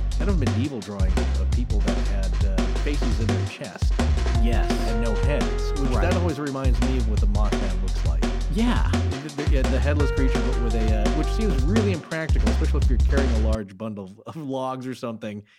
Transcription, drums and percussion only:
0.11 closed hi-hat medium
0.20 snare soft
0.29 kick medium
0.29 closed hi-hat medium
0.38 closed hi-hat soft
0.47 snare loud
0.47 closed hi-hat medium
0.64 closed hi-hat medium
0.82 closed hi-hat medium
0.91 closed hi-hat soft
1.00 kick medium
1.00 closed hi-hat medium
1.08 snare soft
1.17 snare loud
1.17 closed hi-hat medium
1.26 snare soft
1.34 closed hi-hat medium
1.52 kick loud
1.52 closed hi-hat medium
1.70 kick medium
1.70 closed hi-hat medium
1.79 snare soft
1.87 snare loud
1.87 closed hi-hat medium
1.87 open hi-hat medium
1.97 snare soft
1.97 snare medium
2.05 snare soft
2.05 closed hi-hat medium
2.23 closed hi-hat medium
2.32 snare soft
2.41 kick loud
2.41 closed hi-hat medium
2.58 snare loud
2.58 closed hi-hat medium
2.67 snare soft
2.76 snare loud
2.76 closed hi-hat medium
2.76 open hi-hat medium
2.85 snare soft
2.93 snare soft
2.93 closed hi-hat medium
3.02 snare loud
3.02 snare soft
3.02 open hi-hat medium
3.11 kick medium
3.11 snare soft
3.11 closed hi-hat medium
3.20 snare soft
3.20 closed hi-hat medium
3.29 snare loud
3.29 closed hi-hat medium
3.29 open hi-hat medium
3.38 snare medium
3.47 snare soft
3.47 closed hi-hat medium
3.64 closed hi-hat medium
3.73 closed hi-hat soft
3.82 kick loud
3.82 closed hi-hat medium
3.91 snare soft
3.99 snare medium
3.99 snare loud
3.99 closed hi-hat medium
3.99 open hi-hat medium
4.09 kick medium
4.09 snare soft
4.17 snare loud
4.17 closed hi-hat medium
4.17 open hi-hat medium
4.26 snare loud
4.26 open hi-hat medium
4.35 kick loud
4.35 closed hi-hat medium
4.53 kick medium
4.53 closed hi-hat medium
4.62 snare soft
4.70 snare loud
4.70 closed hi-hat medium
4.70 open hi-hat medium
4.79 snare soft
4.79 snare medium
4.88 snare soft
4.88 closed hi-hat medium
5.05 closed hi-hat medium
5.14 snare soft
5.23 kick loud
5.23 closed hi-hat medium
5.41 snare loud
5.41 closed hi-hat loud
5.41 closed hi-hat medium
5.49 snare soft
5.58 closed hi-hat medium
5.76 closed hi-hat medium
5.85 snare soft
5.94 kick medium
5.94 closed hi-hat medium
6.03 closed hi-hat soft
6.11 snare loud
6.11 closed hi-hat medium
6.11 closed hi-hat loud
6.29 closed hi-hat medium
6.47 closed hi-hat medium
6.56 closed hi-hat soft
6.64 kick loud
6.64 closed hi-hat medium
6.73 snare soft
6.82 snare loud
6.82 closed hi-hat medium
6.82 closed hi-hat loud
6.92 snare soft
7.00 closed hi-hat medium
7.17 kick loud
7.17 closed hi-hat medium
7.35 kick medium
7.35 closed hi-hat medium
7.44 snare soft
7.52 snare loud
7.52 closed hi-hat medium
7.52 open hi-hat medium
7.61 snare soft
7.61 snare medium
7.70 closed hi-hat medium
7.88 closed hi-hat medium
7.96 snare soft
8.06 kick loud
8.06 closed hi-hat medium
8.22 snare loud
8.22 closed hi-hat medium
8.32 snare soft
8.41 closed hi-hat medium
8.58 closed hi-hat medium
8.67 snare soft
8.76 kick medium
8.76 closed hi-hat medium
8.85 closed hi-hat soft
8.93 snare loud
8.93 closed hi-hat medium
9.11 snare medium
9.11 closed hi-hat medium
9.29 closed hi-hat medium
9.38 snare loud
9.38 closed hi-hat medium
9.46 kick loud
9.46 snare soft
9.46 closed hi-hat medium
9.56 closed hi-hat medium
9.64 snare loud
9.64 closed hi-hat medium
9.73 snare soft
9.82 closed hi-hat medium
10.00 kick loud
10.00 closed hi-hat medium
10.17 kick medium
10.17 closed hi-hat medium
10.27 snare soft
10.35 snare loud
10.35 closed hi-hat medium
10.35 open hi-hat medium
10.44 snare medium
10.44 snare soft
10.52 snare soft
10.52 closed hi-hat medium
10.70 closed hi-hat medium
10.79 snare soft
10.88 kick loud
10.88 closed hi-hat medium
11.05 snare loud
11.05 closed hi-hat medium
11.14 snare soft
11.23 closed hi-hat medium
11.41 closed hi-hat medium
11.50 snare soft
11.58 kick medium
11.58 closed hi-hat medium
11.68 closed hi-hat soft
11.76 snare loud
11.76 closed hi-hat medium
11.94 closed hi-hat medium
12.11 closed hi-hat medium
12.21 closed hi-hat soft
12.29 kick loud
12.29 closed hi-hat medium
12.38 snare soft
12.46 snare loud
12.46 closed hi-hat medium
12.56 snare soft
12.64 closed hi-hat medium
12.82 kick loud
12.82 closed hi-hat medium
13.00 kick medium
13.00 closed hi-hat medium
13.09 snare soft
13.17 snare loud
13.17 closed hi-hat medium
13.17 open hi-hat medium
13.26 snare soft
13.26 snare medium
13.35 snare soft
13.35 closed hi-hat medium

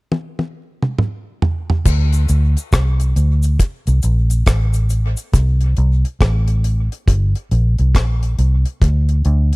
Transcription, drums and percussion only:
0.12 high tom medium
0.39 high tom soft
0.82 mid tom medium
0.99 mid tom medium
1.42 floor tom medium
1.70 floor tom medium
1.85 kick loud
1.85 crash medium
1.85 cabasa medium
2.13 closed hi-hat medium
2.13 cabasa medium
2.29 closed hi-hat medium
2.29 cabasa medium
2.57 closed hi-hat medium
2.57 cabasa medium
2.73 kick loud
2.73 cross-stick loud
2.73 closed hi-hat medium
2.73 cabasa medium
3.00 closed hi-hat medium
3.00 cabasa soft
3.16 closed hi-hat medium
3.16 cabasa medium
3.43 closed hi-hat medium
3.43 cabasa medium
3.60 kick loud
3.60 closed hi-hat loud
3.60 cabasa medium
3.87 closed hi-hat medium
3.87 cabasa soft
4.02 closed hi-hat medium
4.02 cabasa medium
4.30 closed hi-hat soft
4.30 cabasa medium
4.46 kick loud
4.46 cross-stick loud
4.46 closed hi-hat medium
4.46 cabasa medium
4.73 closed hi-hat medium
4.73 cabasa medium
4.90 closed hi-hat medium
4.90 cabasa soft
5.17 closed hi-hat soft
5.17 cabasa medium
5.34 kick loud
5.34 closed hi-hat medium
5.34 cabasa medium
5.61 closed hi-hat medium
5.77 closed hi-hat medium
6.05 closed hi-hat medium
6.21 kick loud
6.21 cross-stick loud
6.21 closed hi-hat medium
6.48 closed hi-hat medium
6.64 closed hi-hat medium
6.92 closed hi-hat medium
7.08 kick loud
7.08 closed hi-hat medium
7.35 closed hi-hat medium
7.51 closed hi-hat medium
7.78 closed hi-hat soft
7.95 kick loud
7.95 cross-stick loud
7.95 closed hi-hat medium
8.23 closed hi-hat medium
8.39 closed hi-hat medium
8.65 closed hi-hat medium
8.82 kick loud
8.82 closed hi-hat medium
9.09 closed hi-hat soft
9.25 closed hi-hat medium

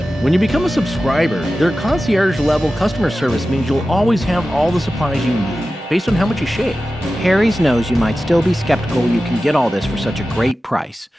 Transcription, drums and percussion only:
0.49 kick loud
0.49 open hi-hat medium
0.95 kick medium
1.42 snare loud
1.42 open hi-hat medium
1.88 kick medium
2.36 open hi-hat medium
3.28 snare loud
3.28 open hi-hat medium
3.75 high tom medium
3.99 floor tom loud
4.22 kick loud
4.22 crash medium
4.68 crash medium
5.14 snare loud
5.14 crash medium
5.61 crash medium
6.08 kick loud
6.08 crash medium
6.55 crash medium
7.02 snare loud
7.02 crash medium
7.49 crash medium
7.95 kick loud
7.95 crash medium
8.42 crash medium
8.68 snare soft
8.89 snare loud
8.89 crash loud
9.36 crash medium
9.61 snare soft
9.82 kick loud
9.82 crash medium
10.30 crash medium

